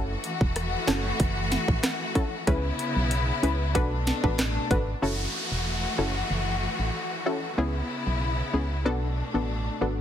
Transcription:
Already playing: fm bass F#1, string section E3 A3 F#4, synth stab C#4 E4 F#4 A4
0.24 closed hi-hat
0.41 fm bass E1, kick
0.56 cross-stick, closed hi-hat
0.87 fm bass F#1, synth stab C#4 E4 F#4 A4, snare, clap, closed hi-hat
1.20 fm bass F#1, kick, closed hi-hat
1.52 snare, closed hi-hat
1.68 fm bass A1, kick
1.83 cross-stick, snare, clap, closed hi-hat
2.15 synth stab C#4 E4 F#4 A4, kick, closed hi-hat
2.47 fm bass C#2, string section C#3 B3 E4, synth stab C#4 E4 G#4 B4, kick, closed hi-hat
2.79 closed hi-hat
2.96 fm bass B1
3.11 closed hi-hat
3.43 fm bass C#2, synth stab C#4 E4 G#4 B4, closed hi-hat
3.75 fm bass B1, string section B2 A3 D4, synth stab D4 F#4 A4 B4, kick, closed hi-hat
4.07 snare, closed hi-hat
4.24 fm bass A1, synth stab D4 F#4 A4 B4, kick
4.39 cross-stick, snare, clap, closed hi-hat
4.70 fm bass G#1, synth stab D4 F#4 A4 B4, kick, closed hi-hat
5.02 fm bass F#1, string section E3 A3 F#4, synth stab C#4 E4 F#4 A4, downlifter
5.52 fm bass E1
5.98 fm bass F#1, synth stab C#4 E4 F#4 A4
6.31 fm bass F#1
6.79 fm bass A1
7.26 synth stab C#4 E4 F#4 A4
7.58 fm bass C#2, string section C#3 B3 E4, synth stab B3 C#4 E4 G#4
8.07 fm bass B1
8.53 fm bass C#2, synth stab B3 C#4 E4 G#4
8.85 fm bass B1, string section B2 A3 D4, synth stab B3 D4 F#4 A4
9.34 fm bass A1, synth stab B3 D4 F#4 A4
9.81 fm bass G#1, synth stab B3 D4 F#4 A4

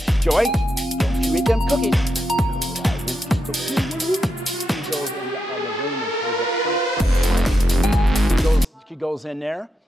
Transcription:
Already playing: analog synth pad C4 F4 F5, riser
0.08 kick, snare, closed hi-hat, shaker
0.22 closed hi-hat, shaker
0.31 closed hi-hat, open hi-hat, shaker
0.45 synth bell G#5, closed hi-hat, shaker
0.54 kick, closed hi-hat, shaker
0.68 shaker
0.77 closed hi-hat, open hi-hat, shaker
0.91 closed hi-hat, shaker
1.00 kick, snare, closed hi-hat, shaker
1.14 closed hi-hat, shaker
1.23 closed hi-hat, open hi-hat, shaker
1.37 closed hi-hat, shaker
1.45 synth bell A#5, kick, closed hi-hat, shaker
1.60 synth bell A#5, shaker
1.69 closed hi-hat, open hi-hat, shaker
1.84 closed hi-hat, shaker
1.93 kick, snare, closed hi-hat, shaker
2.07 closed hi-hat, shaker
2.16 closed hi-hat, open hi-hat, shaker
2.30 synth bell A#5, closed hi-hat, shaker
2.39 kick, closed hi-hat, shaker
2.53 shaker
2.61 closed hi-hat, open hi-hat, shaker
2.75 closed hi-hat, shaker
2.84 kick, snare, closed hi-hat, shaker
2.99 shaker
3.08 closed hi-hat, open hi-hat, shaker
3.22 closed hi-hat, shaker
3.31 analog synth pad G4, kick, closed hi-hat, shaker
3.45 shaker
3.54 open hi-hat, shaker
3.68 closed hi-hat, shaker
3.77 kick, snare, closed hi-hat, shaker
3.91 closed hi-hat, shaker
4.00 closed hi-hat, open hi-hat, shaker
4.14 closed hi-hat, shaker
4.23 kick, closed hi-hat, shaker
4.37 shaker
4.46 closed hi-hat, open hi-hat, shaker
4.60 closed hi-hat, shaker
4.69 kick, snare, closed hi-hat, shaker
4.84 closed hi-hat, shaker
4.93 closed hi-hat, open hi-hat, shaker
5.07 closed hi-hat, shaker
6.08 swell
7.00 detuned saw bass F1, analog synth pad C4 F4 F5, kick, closed hi-hat, crash, shaker
7.14 shaker
7.23 detuned saw bass F1, open hi-hat, shaker
7.37 closed hi-hat, shaker
7.46 kick, snare, closed hi-hat, shaker
7.60 detuned saw bass F1, closed hi-hat, shaker
7.70 closed hi-hat, open hi-hat, shaker
7.83 detuned saw bass G#1, synth bell G#5, closed hi-hat, shaker
7.92 detuned saw bass G#1, kick, closed hi-hat, shaker
8.07 shaker
8.15 closed hi-hat, open hi-hat, shaker
8.30 detuned saw bass F1, closed hi-hat, shaker
8.38 kick, snare, closed hi-hat, shaker
8.53 closed hi-hat, shaker

